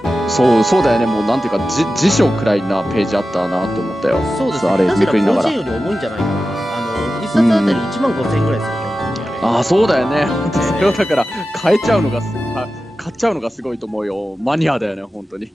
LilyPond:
<<
  \new Staff \with { instrumentName = "Violin" } { \time 4/4 \key d \dorian \tempo 4 = 117 r1 | r1 | r1 | r1 |
r1 | r8 a''8 b''4 a''8 b''16 c'''16 a''4 | a''8 r2. r8 | }
  \new Staff \with { instrumentName = "Bandoneon" } { \time 4/4 \key d \dorian << { d''8. b''8. a''8 gis''4 gis''4 | a''8 f''8 e''4 g''4. r8 | e''8. c'''8. b''8 a''8 a''8 g''8 g''8 | f''8. d'''8. c'''8 b''4 g''4 |
e''8. b''8. a''16 g''16 e''8. cis''8. d''8 | <c'' d'' f''>8 <c'' d'' f''>8 r2 <a' cis'' e''>8 r8 | r1 | } \\ { <gis' b'>8. <d'' gis''>4~ <d'' gis''>16 <b' d''>4 <b' d''>4 | <cis'' e''>4 <g' cis''>4 <cis'' e''>2 | a'8. <e'' f''>4~ <e'' f''>16 <e'' f''>2 | <b' d''>8. <f'' b''>4~ <f'' b''>16 <d'' f''>4 <b' d''>4 |
<g' cis''>8. <e'' g''>4~ <e'' g''>16 <g' cis''>8. <e' g'>8. <f' a'>8 | r1 | r1 | } >> }
  \new Staff \with { instrumentName = "String section" } { \time 4/4 \key d \dorian <d' e' gis'>8 r4 <d' e' gis'>8 r4 <d' e' gis'>8 r8 | <cis' g' a'>8 r4 <cis' g' a'>8 r4 <cis' g' a'>8 r8 | <d' e' f'>8 r4 <d' e' f'>8 r4 <d' e' f'>8 r8 | <b f' g'>8 r4 <b f' g'>8 r4 <b f' g'>8 r8 |
<a cis' g'>8 r4 <a cis' g'>8 r4 <a cis' g'>8 r8 | <c' d' f'>8 <c' d' f'>8 r2 <a cis' e'>8 r8 | <c' d' f'>8 r2. r8 | }
  \new Staff \with { instrumentName = "Upright piano" } { \clef bass \time 4/4 \key d \dorian <e, d e gis b e'>8 r4 <b,, b, d gis b e'>8 r4 <e, d e gis b e'>8 r32 fis,,32 g,,32 gis,,32 | <a,, a, cis g a e'>8 r4 <e,, e, cis g a e'>8 r4 <a,, a, cis g a e'>8 r8 | <d, d f a e'>8 r4 <a,, a, d f a e'>8 r4 <d, d f a e'>8 r8 | <g,, g, d g b f'>8 r4 <d, d g b f'>8 r4 <g,, g, d g b f'>8 r32 fis,,32 g,,32 gis,,32 |
<a,, a, cis g a e'>8 r4 <e,, e, cis g a e'>8 r4 <a,, a, cis g a e'>8 r32 b,,32 c,32 cis,32 | <c d f>8 <c d f>8 r2 <a, cis e>8 r8 | <d, c' d' f'>8 r2. r8 | }
  \new Staff \with { instrumentName = "Double bass" } { \clef bass \time 4/4 \key d \dorian e,8 r4 b,,8 r4 e,8 g,,8 | a,,8 r4 e,,8 r4 a,,8 r8 | d,8 r4 a,,8 r4 d,8 r8 | g,,8 r4 d,8 r4 g,,8 g,,8 |
a,,8 r4 e,,8 r4 a,,8 c,8 | d,8 d,8 r2 a,,8 r8 | d,8 r2. r8 | }
>>